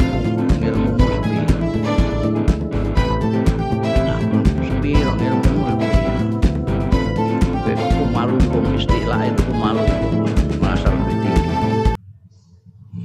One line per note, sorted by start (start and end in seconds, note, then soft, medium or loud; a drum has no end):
0.00 0.10 A1 medium
0.00 2.92 D3 medium
0.00 0.15 A3 medium
0.00 0.13 C4 medium
0.00 0.97 C4 medium
0.00 0.23 F4 medium
0.00 0.97 F4 medium
0.00 0.12 F4 medium
0.00 0.11 A4 medium
0.00 0.23 F5 loud
0.00 kick loud
0.00 clap medium
0.00 closed hi-hat medium
0.12 0.22 A1 loud
0.12 muted clean electric guitar stroke soft
0.24 0.43 A2 medium
0.24 muted clean electric guitar stroke soft
0.24 closed hi-hat medium
0.24 high conga medium
0.37 0.49 A3 medium
0.37 0.50 C4 medium
0.37 0.50 F4 medium
0.37 0.49 A4 medium
0.37 closed hi-hat soft
0.49 0.68 D2 medium
0.49 kick medium
0.49 snare medium
0.49 clap medium
0.49 muted conga soft
0.49 high conga soft
0.62 0.73 A3 soft
0.62 0.74 C4 medium
0.62 0.75 F4 medium
0.62 0.74 A4 medium
0.62 high conga medium
0.74 0.93 G1 medium
0.74 0.90 A3 medium
0.74 0.87 C4 medium
0.74 0.87 F4 medium
0.74 0.86 A4 loud
0.74 closed hi-hat medium
0.74 muted conga soft
0.74 low conga medium
0.87 muted clean electric guitar stroke soft
0.87 closed hi-hat soft
0.99 1.08 A1 loud
0.99 1.15 E3 medium
0.99 2.96 G#3 medium
0.99 1.13 B3 medium
0.99 1.12 D4 medium
0.99 2.96 E4 medium
0.99 1.11 G#4 medium
0.99 1.09 B4 loud
0.99 1.09 B5 loud
0.99 kick loud
0.99 closed hi-hat medium
0.99 muted conga soft
0.99 low conga medium
1.12 1.21 A1 loud
1.12 muted clean electric guitar stroke soft
1.23 1.42 A2 medium
1.23 1.33 G#4 medium
1.23 1.33 G#5 medium
1.23 muted clean electric guitar stroke soft
1.23 closed hi-hat medium
1.23 high conga medium
1.36 1.47 E3 medium
1.36 1.49 B3 medium
1.36 1.49 D4 medium
1.36 1.48 G#4 medium
1.36 closed hi-hat soft
1.49 1.67 A1 medium
1.49 1.64 E3 medium
1.49 1.62 B3 medium
1.49 1.61 D4 medium
1.49 1.61 G#4 medium
1.49 kick loud
1.49 snare loud
1.49 clap medium
1.61 1.71 E4 medium
1.61 1.71 E5 medium
1.61 muted clean electric guitar stroke soft
1.61 high conga medium
1.74 1.92 A2 loud
1.74 muted clean electric guitar stroke soft
1.74 open hi-hat medium
1.74 muted conga soft
1.74 low conga medium
1.85 1.97 E3 soft
1.85 1.97 B3 medium
1.85 2.20 D4 medium
1.85 1.98 D4 medium
1.85 1.98 B4 medium
1.85 2.20 D5 medium
1.85 closed hi-hat soft
1.98 2.07 A1 loud
1.98 2.13 E3 medium
1.98 2.11 B3 medium
1.98 2.11 D4 medium
1.98 2.10 G#4 medium
1.98 kick loud
1.98 clap medium
1.98 closed hi-hat medium
1.98 muted conga soft
1.98 high conga medium
2.10 2.20 A1 medium
2.10 muted clean electric guitar stroke soft
2.10 closed hi-hat soft
2.23 2.41 A2 loud
2.23 muted clean electric guitar stroke soft
2.23 closed hi-hat medium
2.23 muted conga soft
2.23 high conga medium
2.35 2.47 E3 soft
2.35 2.47 B3 medium
2.35 2.47 D4 medium
2.35 2.47 G#4 medium
2.35 closed hi-hat soft
2.48 2.66 D2 medium
2.48 muted clean electric guitar stroke soft
2.48 kick loud
2.48 snare loud
2.48 clap medium
2.48 muted conga soft
2.48 high conga medium
2.60 muted clean electric guitar stroke soft
2.60 high conga medium
2.71 2.91 G#1 medium
2.71 2.85 E3 medium
2.71 2.84 B3 medium
2.71 2.83 D4 medium
2.71 2.82 G#4 medium
2.71 snare soft
2.71 open hi-hat medium
2.71 muted conga soft
2.71 low conga medium
2.84 2.94 E3 soft
2.84 2.96 B3 medium
2.84 2.96 D4 medium
2.84 2.96 G#4 medium
2.84 closed hi-hat medium
2.96 3.06 A1 medium
2.96 6.88 C3 medium
2.96 3.11 E3 medium
2.96 3.08 A3 medium
2.96 4.93 A3 medium
2.96 3.08 C4 medium
2.96 4.93 G4 medium
2.96 3.07 G4 medium
2.96 3.07 B4 medium
2.96 3.06 B5 loud
2.96 kick loud
2.96 closed hi-hat medium
2.96 muted conga soft
2.96 low conga medium
3.08 3.19 A1 medium
3.08 muted clean electric guitar stroke soft
3.21 3.41 A2 medium
3.21 3.31 A4 medium
3.21 3.31 A5 medium
3.21 muted clean electric guitar stroke soft
3.21 closed hi-hat medium
3.21 muted conga soft
3.21 high conga medium
3.33 3.43 E3 medium
3.33 3.44 A3 medium
3.33 3.44 C4 medium
3.33 3.45 G4 medium
3.33 closed hi-hat soft
3.44 3.65 A1 medium
3.44 3.60 E3 medium
3.44 3.57 A3 medium
3.44 3.56 C4 medium
3.44 3.56 G4 loud
3.44 kick loud
3.44 snare loud
3.44 clap loud
3.57 3.68 G4 medium
3.57 3.68 G5 medium
3.57 muted clean electric guitar stroke soft
3.57 high conga medium
3.69 3.90 A2 medium
3.69 muted clean electric guitar stroke soft
3.69 closed hi-hat medium
3.69 low conga medium
3.81 3.92 E3 soft
3.81 3.92 A3 soft
3.81 3.93 C4 soft
3.81 4.19 E4 medium
3.81 3.94 G4 soft
3.81 4.18 E5 medium
3.81 closed hi-hat soft
3.93 4.05 A1 medium
3.93 4.09 E3 medium
3.93 4.06 A3 medium
3.93 4.06 C4 medium
3.93 4.06 G4 medium
3.93 kick loud
3.93 clap medium
3.93 closed hi-hat medium
3.93 high conga medium
4.07 4.18 A1 medium
4.07 muted clean electric guitar stroke medium
4.18 4.39 A2 medium
4.18 muted clean electric guitar stroke soft
4.18 closed hi-hat medium
4.18 muted conga soft
4.18 high conga medium
4.31 4.42 E3 soft
4.31 4.43 A3 medium
4.31 4.43 C4 medium
4.31 4.43 G4 medium
4.31 closed hi-hat soft
4.43 4.63 D2 medium
4.43 muted clean electric guitar stroke soft
4.43 kick loud
4.43 snare medium
4.43 clap medium
4.43 high conga medium
4.55 4.67 E3 soft
4.55 4.68 A3 medium
4.55 4.68 C4 medium
4.55 4.68 G4 medium
4.55 high conga medium
4.68 4.88 G1 medium
4.68 4.84 E3 medium
4.68 4.81 A3 medium
4.68 4.81 C4 loud
4.68 4.80 G4 medium
4.68 closed hi-hat medium
4.68 low conga medium
4.81 muted clean electric guitar stroke soft
4.81 closed hi-hat soft
4.93 5.04 A1 medium
4.93 5.09 G3 medium
4.93 5.06 B3 medium
4.93 6.90 B3 medium
4.93 5.05 E4 loud
4.93 6.90 E4 medium
4.93 5.05 G4 loud
4.93 5.04 B4 loud
4.93 5.04 B5 loud
4.93 kick loud
4.93 closed hi-hat medium
4.93 low conga medium
5.06 5.16 A1 medium
5.06 muted clean electric guitar stroke soft
5.19 5.38 A2 medium
5.19 5.30 A4 medium
5.19 5.30 A5 medium
5.19 muted clean electric guitar stroke soft
5.19 closed hi-hat medium
5.19 muted conga soft
5.19 high conga medium
5.31 5.42 G3 medium
5.31 5.43 B3 soft
5.31 5.43 E4 medium
5.31 5.43 G4 medium
5.31 closed hi-hat soft
5.43 5.62 A1 loud
5.43 5.58 G3 medium
5.43 5.57 B3 medium
5.43 5.56 E4 medium
5.43 5.55 G4 medium
5.43 kick loud
5.43 snare loud
5.43 clap medium
5.56 5.67 G4 medium
5.56 5.66 G5 medium
5.56 muted clean electric guitar stroke soft
5.56 high conga medium
5.68 5.87 A2 medium
5.68 muted clean electric guitar stroke soft
5.68 closed hi-hat medium
5.68 muted conga soft
5.68 low conga medium
5.81 5.92 G3 soft
5.81 5.92 B3 soft
5.81 6.16 E4 medium
5.81 5.93 E4 medium
5.81 5.92 A4 medium
5.81 6.16 E5 medium
5.81 closed hi-hat soft
5.92 6.03 A1 medium
5.92 kick loud
5.92 clap medium
5.92 closed hi-hat medium
5.92 high conga medium
6.05 6.15 A1 medium
6.05 6.17 G3 medium
6.05 6.18 B3 medium
6.05 6.17 E4 medium
6.05 6.18 G4 medium
6.05 closed hi-hat soft
6.17 6.37 A2 medium
6.17 muted clean electric guitar stroke soft
6.17 closed hi-hat medium
6.17 muted conga soft
6.17 high conga medium
6.31 muted clean electric guitar stroke soft
6.31 closed hi-hat soft
6.42 6.61 D2 medium
6.42 muted clean electric guitar stroke soft
6.42 kick loud
6.42 snare medium
6.42 clap medium
6.42 muted conga soft
6.42 high conga medium
6.55 muted clean electric guitar stroke medium
6.55 high conga medium
6.67 6.85 G1 medium
6.67 6.80 G3 medium
6.67 6.80 B3 medium
6.67 6.79 E4 medium
6.67 6.79 G4 medium
6.67 closed hi-hat medium
6.67 low conga medium
6.80 6.92 G3 soft
6.80 6.92 B3 medium
6.80 6.92 E4 medium
6.80 6.91 G4 medium
6.80 closed hi-hat soft
6.92 7.01 A1 medium
6.92 10.84 D3 medium
6.92 7.07 A3 medium
6.92 8.88 C4 medium
6.92 7.05 C4 medium
6.92 8.88 F4 medium
6.92 7.04 F4 medium
6.92 7.03 A4 medium
6.92 7.02 B4 medium
6.92 7.02 B5 loud
6.92 kick loud
6.92 closed hi-hat medium
6.92 muted conga soft
6.92 low conga medium
7.04 7.14 A1 medium
7.04 muted clean electric guitar stroke medium
7.04 closed hi-hat soft
7.16 7.35 A2 medium
7.16 7.27 A4 medium
7.16 7.27 A5 medium
7.16 muted clean electric guitar stroke soft
7.16 closed hi-hat medium
7.16 muted conga soft
7.16 high conga medium
7.28 7.40 A3 soft
7.28 7.40 C4 medium
7.28 7.41 F4 medium
7.28 7.41 A4 medium
7.28 closed hi-hat soft
7.41 7.60 A1 loud
7.41 7.56 A3 medium
7.41 7.56 C4 medium
7.41 7.55 F4 loud
7.41 7.54 A4 medium
7.41 kick loud
7.41 snare loud
7.41 clap medium
7.41 muted conga soft
7.53 7.63 G4 medium
7.53 7.64 G5 medium
7.53 muted clean electric guitar stroke soft
7.53 high conga medium
7.66 7.84 A2 medium
7.66 muted clean electric guitar stroke soft
7.66 closed hi-hat medium
7.66 muted conga soft
7.66 low conga medium
7.77 7.90 A3 soft
7.77 7.91 C4 soft
7.77 8.13 F4 medium
7.77 7.90 F4 soft
7.77 7.90 A4 medium
7.77 8.12 F5 medium
7.77 closed hi-hat soft
7.90 8.00 A1 loud
7.90 8.06 A3 medium
7.90 8.03 C4 medium
7.90 8.02 F4 medium
7.90 8.01 A4 medium
7.90 kick loud
7.90 clap medium
7.90 closed hi-hat medium
7.90 muted conga soft
7.90 high conga medium
8.02 8.12 A1 loud
8.02 muted clean electric guitar stroke soft
8.02 closed hi-hat soft
8.15 8.33 A2 medium
8.15 muted clean electric guitar stroke soft
8.15 closed hi-hat medium
8.15 muted conga soft
8.15 high conga medium
8.27 8.38 A3 medium
8.27 8.39 C4 medium
8.27 8.39 F4 medium
8.27 8.39 A4 medium
8.27 closed hi-hat soft
8.39 8.58 D2 medium
8.39 muted clean electric guitar stroke soft
8.39 kick loud
8.39 snare medium
8.39 clap medium
8.39 high conga medium
8.51 8.61 A3 medium
8.51 8.62 C4 medium
8.51 8.63 F4 medium
8.51 8.63 A4 medium
8.51 closed hi-hat soft
8.51 high conga medium
8.62 8.83 G1 medium
8.62 8.79 A3 medium
8.62 8.77 C4 medium
8.62 8.77 F4 medium
8.62 8.76 A4 loud
8.62 snare soft
8.62 closed hi-hat medium
8.62 low conga medium
8.77 muted clean electric guitar stroke soft
8.77 closed hi-hat soft
8.88 8.99 A1 medium
8.88 9.04 E3 medium
8.88 10.85 G#3 medium
8.88 9.02 B3 medium
8.88 9.01 D4 medium
8.88 10.85 E4 medium
8.88 9.00 G#4 medium
8.88 8.99 B4 medium
8.88 9.00 B5 loud
8.88 kick loud
8.88 closed hi-hat medium
8.88 muted conga soft
8.88 low conga medium
9.01 9.11 A1 medium
9.01 muted clean electric guitar stroke soft
9.01 closed hi-hat soft
9.13 9.32 A2 medium
9.13 9.24 A4 medium
9.13 9.24 A5 medium
9.13 muted clean electric guitar stroke soft
9.13 closed hi-hat medium
9.13 muted conga soft
9.13 high conga medium
9.25 9.36 E3 medium
9.25 9.37 B3 medium
9.25 9.37 D4 medium
9.25 9.38 G#4 medium
9.25 closed hi-hat soft
9.37 9.57 A1 medium
9.37 9.53 E3 medium
9.37 9.51 B3 medium
9.37 9.50 D4 medium
9.37 9.49 G#4 loud
9.37 kick loud
9.37 snare loud
9.37 clap loud
9.50 9.61 G#4 medium
9.50 9.62 G#5 medium
9.50 muted clean electric guitar stroke soft
9.50 high conga medium
9.62 9.82 A2 medium
9.62 muted clean electric guitar stroke soft
9.62 open hi-hat medium
9.62 muted conga soft
9.62 low conga medium
9.75 9.87 E3 soft
9.75 9.87 B3 soft
9.75 9.88 D4 soft
9.75 10.10 E4 medium
9.75 9.87 B4 medium
9.75 10.11 E5 medium
9.75 closed hi-hat soft
9.88 9.97 A1 loud
9.88 10.03 E3 medium
9.88 10.01 B3 medium
9.88 10.00 D4 loud
9.88 9.99 G#4 medium
9.88 kick loud
9.88 snare medium
9.88 clap medium
9.88 high conga medium
10.00 10.10 A1 medium
10.00 muted clean electric guitar stroke soft
10.00 snare soft
10.12 10.31 A2 loud
10.12 muted clean electric guitar stroke soft
10.12 high conga medium
10.25 10.37 E3 soft
10.25 10.37 B3 soft
10.25 10.37 D4 medium
10.25 10.37 G#4 medium
10.25 snare medium
10.36 10.55 D2 medium
10.36 muted clean electric guitar stroke soft
10.36 kick loud
10.36 snare medium
10.36 clap medium
10.36 high conga soft
10.50 muted clean electric guitar stroke soft
10.50 snare medium
10.50 high conga medium
10.61 10.80 G#1 medium
10.61 10.76 E3 medium
10.61 10.75 B3 medium
10.61 10.74 D4 medium
10.61 10.74 G#4 medium
10.61 snare loud
10.61 low conga medium
10.75 10.87 E3 soft
10.75 10.87 B3 medium
10.75 10.87 D4 medium
10.75 10.87 G#4 medium
10.75 snare medium
10.86 10.96 A1 medium
10.86 11.95 C3 medium
10.86 11.02 G3 medium
10.86 11.95 A3 medium
10.86 11.00 C4 medium
10.86 11.00 E4 medium
10.86 11.95 G4 medium
10.86 10.99 G4 medium
10.86 11.95 A4 loud
10.86 11.95 A5 loud
10.86 kick loud
10.86 closed hi-hat medium
10.86 muted conga soft
10.86 low conga medium
10.99 11.08 A1 medium
10.99 muted clean electric guitar stroke soft
11.10 11.30 A2 medium
11.10 muted clean electric guitar stroke soft
11.10 closed hi-hat medium
11.10 muted conga soft
11.10 high conga medium
11.23 11.36 G3 medium
11.23 11.37 C4 medium
11.23 11.37 E4 medium
11.23 11.36 G4 medium
11.23 closed hi-hat soft
11.36 11.55 E2 medium
11.36 kick loud
11.36 snare medium
11.36 clap medium
11.36 muted conga soft
11.48 11.61 G3 medium
11.48 11.61 C4 medium
11.48 11.62 E4 medium
11.48 11.62 G4 medium
11.48 closed hi-hat soft
11.48 high conga medium
11.61 11.79 A2 medium
11.61 11.73 G3 medium
11.61 11.73 C4 medium
11.61 11.73 E4 medium
11.61 11.73 G4 medium
11.61 closed hi-hat medium
11.61 muted conga soft
11.61 low conga medium
11.72 muted clean electric guitar stroke soft
11.72 closed hi-hat soft
11.85 11.95 A1 loud
11.85 muted clean electric guitar stroke soft
11.85 kick loud
11.85 clap medium
11.85 closed hi-hat medium
11.85 high conga medium